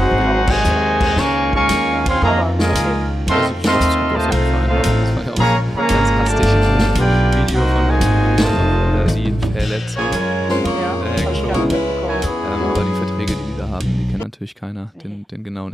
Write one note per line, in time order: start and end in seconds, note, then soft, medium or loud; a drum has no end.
0.00 5.34 D#3 medium
0.00 1.00 F#3 loud
0.00 1.00 G#3 medium
0.00 0.48 C4 medium
0.00 1.00 C4 medium
0.00 0.48 D#4 medium
0.00 0.49 D#4 medium
0.00 0.48 F#4 medium
0.00 0.50 G#4 medium
0.00 0.48 C5 medium
0.00 0.49 F#5 loud
0.11 0.63 G#1 medium
0.47 1.18 C3 medium
0.47 1.18 D#3 medium
0.47 1.17 G#3 medium
0.47 1.18 F#4 loud
0.47 1.18 C5 loud
0.47 1.18 D#5 loud
0.47 1.18 G#5 loud
0.47 kick loud
0.47 crash medium
0.64 1.16 D#2 loud
0.64 hi-hat pedal medium
1.01 kick medium
1.01 crash medium
1.16 1.68 C#2 medium
1.16 1.53 G#3 loud
1.16 3.26 A#3 medium
1.16 1.53 A#3 loud
1.16 3.26 C#4 medium
1.16 1.53 C#4 loud
1.16 3.26 F4 medium
1.16 1.54 A#4 loud
1.16 1.54 F5 loud
1.16 1.54 G#5 loud
1.16 1.53 C#6 loud
1.16 snare soft
1.53 2.03 G#3 loud
1.53 2.03 A#3 loud
1.53 2.03 C#4 medium
1.53 2.03 A#4 medium
1.53 2.03 F5 loud
1.53 2.03 G#5 loud
1.53 2.03 C#6 loud
1.53 kick medium
1.69 2.21 D#2 medium
1.69 snare soft
1.69 hi-hat pedal medium
1.69 ride medium
2.06 2.22 C4 medium
2.06 2.22 G#4 medium
2.06 2.23 C#5 medium
2.06 2.22 F5 medium
2.06 2.23 C6 loud
2.06 kick medium
2.06 ride medium
2.22 2.73 F2 loud
2.22 2.38 A#2 medium
2.22 2.39 F3 medium
2.22 2.38 A#3 medium
2.22 2.39 G#4 medium
2.22 2.40 D#5 medium
2.22 2.39 F5 medium
2.22 2.39 A#5 medium
2.59 3.08 A#2 medium
2.59 3.08 F3 medium
2.59 3.08 G#3 medium
2.59 3.07 F4 medium
2.59 3.07 A#4 medium
2.59 3.07 D#5 medium
2.59 3.08 G#5 loud
2.59 snare medium
2.73 3.25 C#2 loud
2.73 hi-hat pedal medium
2.73 ride medium
3.27 3.78 F2 medium
3.27 3.44 D#3 loud
3.27 5.36 A3 medium
3.27 3.45 A3 loud
3.27 5.36 C4 medium
3.27 3.45 C4 loud
3.27 7.45 F4 medium
3.27 3.45 A4 loud
3.27 3.45 D#5 medium
3.27 3.44 F5 loud
3.27 3.45 C6 loud
3.27 ride medium
3.64 4.13 D#3 medium
3.64 4.13 A3 loud
3.64 4.13 C4 loud
3.64 4.13 A4 loud
3.64 4.14 D#5 loud
3.64 4.14 F5 loud
3.64 4.14 C6 loud
3.64 snare medium
3.64 ride medium
3.80 4.31 D#2 loud
3.80 hi-hat pedal medium
4.14 4.32 C3 medium
4.14 4.32 D#3 medium
4.14 4.29 A3 medium
4.14 4.32 F4 medium
4.14 4.30 C5 medium
4.14 4.32 D#5 medium
4.14 4.33 A5 medium
4.30 4.84 C2 medium
4.30 4.66 A3 medium
4.30 4.66 C4 medium
4.30 4.67 D#4 medium
4.30 4.66 F4 medium
4.30 4.67 A4 medium
4.30 4.67 C5 medium
4.30 4.66 F5 medium
4.30 ride medium
4.67 5.17 A3 medium
4.67 5.17 C4 medium
4.67 5.18 D#4 medium
4.67 5.17 F4 medium
4.67 5.18 A4 medium
4.67 5.18 C5 medium
4.67 5.17 F5 medium
4.84 5.19 A1 loud
4.84 hi-hat pedal medium
4.84 ride medium
5.22 muted upright bass stroke soft
5.36 5.72 A#1 medium
5.36 6.42 C#3 medium
5.36 5.54 C#3 loud
5.36 5.53 F3 loud
5.36 6.42 G#3 medium
5.36 6.42 A#3 medium
5.36 5.53 A#3 loud
5.36 5.55 G#4 loud
5.36 5.56 C#5 loud
5.36 5.55 F5 loud
5.36 5.55 A#5 loud
5.36 ride medium
5.74 6.24 C#3 loud
5.74 6.24 F3 loud
5.74 6.25 A#3 loud
5.74 6.25 G#4 loud
5.74 6.24 C#5 loud
5.74 6.25 F5 loud
5.74 6.24 A#5 loud
5.74 muted upright bass stroke soft
5.89 6.42 G#1 medium
5.89 hi-hat pedal medium
5.89 ride medium
6.26 6.96 D3 medium
6.26 6.97 F3 loud
6.26 6.96 A3 medium
6.26 6.97 G4 loud
6.26 6.97 D5 loud
6.26 6.96 F5 loud
6.26 6.96 A5 loud
6.26 ride medium
6.42 6.94 G1 loud
6.42 7.48 D3 medium
6.42 7.48 G3 medium
6.42 7.48 B3 medium
6.42 ride medium
6.61 snare soft
6.79 snare medium
6.95 7.47 B1 loud
6.95 7.46 B3 medium
6.95 7.46 D4 medium
6.95 7.46 F4 medium
6.95 7.46 G4 medium
6.95 7.47 B4 medium
6.95 7.47 D5 medium
6.95 7.46 G5 loud
6.95 hi-hat pedal medium
6.95 ride medium
7.32 ride medium
7.48 8.00 C2 medium
7.48 9.58 C3 medium
7.48 8.54 F#3 medium
7.48 8.54 A#3 medium
7.48 7.86 A#3 medium
7.48 9.58 D#4 loud
7.48 7.87 D#4 medium
7.48 7.86 F#4 medium
7.48 ride medium
7.53 7.88 D#4 medium
7.53 7.88 A#4 medium
7.53 7.88 C5 medium
7.53 7.88 F#5 medium
7.87 8.39 A#2 medium
7.87 8.38 D#3 medium
7.87 8.39 G#3 medium
7.87 8.41 F#4 medium
7.87 8.41 C5 medium
7.87 8.41 D#5 medium
7.87 8.40 G#5 loud
8.01 8.52 G#1 loud
8.01 hi-hat pedal medium
8.01 ride medium
8.38 9.08 C3 medium
8.38 9.08 D#3 medium
8.38 9.08 A3 medium
8.38 snare loud
8.38 ride medium
8.42 9.10 F4 medium
8.42 9.10 C5 medium
8.42 9.10 D#5 medium
8.42 9.09 A5 loud
8.54 9.05 F1 medium
8.54 9.59 F3 medium
8.54 9.59 A3 medium
9.06 9.58 A1 loud
9.06 hi-hat pedal medium
9.06 high tom medium
9.25 mid tom medium
9.42 floor tom loud
9.59 10.11 A#1 medium
9.59 kick medium
9.59 crash medium
9.96 10.12 F3 medium
9.96 10.12 A#3 medium
9.96 10.12 C#4 medium
9.96 10.62 F4 medium
9.96 10.12 G#4 medium
9.96 10.62 A#4 medium
9.96 10.62 C#5 medium
9.96 10.62 G#5 loud
10.12 10.64 F#2 medium
10.12 10.47 G#3 medium
10.12 10.47 C#4 medium
10.12 10.47 F4 medium
10.12 10.50 A#4 medium
10.12 hi-hat pedal medium
10.12 ride medium
10.48 10.64 G#3 medium
10.48 11.15 G#3 medium
10.48 11.15 C4 medium
10.48 10.64 C#4 medium
10.48 11.15 C#4 medium
10.48 10.63 F4 medium
10.48 11.16 F4 medium
10.48 11.15 A#4 medium
10.48 10.64 C5 loud
10.48 snare soft
10.64 11.16 F2 medium
10.64 10.99 A#3 medium
10.64 10.99 F4 medium
10.64 10.99 G#4 medium
10.64 10.99 C#5 loud
10.64 ride medium
11.01 11.17 G#3 medium
11.01 11.16 C#4 medium
11.01 11.16 F4 medium
11.01 11.18 C5 loud
11.17 11.35 D#2 loud
11.17 11.54 G#3 medium
11.17 11.54 C#4 medium
11.17 11.52 F4 medium
11.17 11.54 A#4 medium
11.17 hi-hat pedal medium
11.17 ride medium
11.35 11.52 C#2 medium
11.53 11.69 A#1 medium
11.53 11.70 G#3 medium
11.53 11.61 A#3 medium
11.53 11.70 B3 medium
11.53 11.70 C#4 medium
11.53 11.70 D#4 medium
11.53 11.70 E4 medium
11.53 11.61 F4 medium
11.53 11.61 G#4 medium
11.53 11.61 C#5 medium
11.53 ride soft
11.70 12.22 C#2 medium
11.70 12.05 G#3 medium
11.70 12.04 C#4 medium
11.70 12.05 E4 medium
11.70 12.05 B4 loud
11.70 ride medium
12.07 12.23 F#3 medium
12.07 12.23 B3 medium
12.07 12.24 D#4 medium
12.07 12.73 E4 medium
12.07 12.24 A#4 medium
12.07 12.73 B4 medium
12.07 12.73 C#5 medium
12.07 12.73 G#5 loud
12.22 12.75 E2 medium
12.22 13.65 E3 medium
12.22 12.76 B3 medium
12.22 13.65 C#4 medium
12.22 13.66 G#4 medium
12.22 hi-hat pedal medium
12.22 ride medium
12.60 12.75 G#3 medium
12.60 12.75 A#3 medium
12.60 12.75 C#4 medium
12.60 12.75 E4 medium
12.60 12.75 F#4 medium
12.75 13.27 F#2 medium
12.75 ride medium
13.27 13.80 C#2 loud
13.27 hi-hat pedal medium
13.27 ride medium
13.80 14.15 B1 medium
13.80 ride medium
14.17 14.23 G#3 medium
14.17 14.23 D#4 medium
14.17 14.23 F#4 medium
14.17 14.23 B4 medium
14.17 muted upright bass stroke soft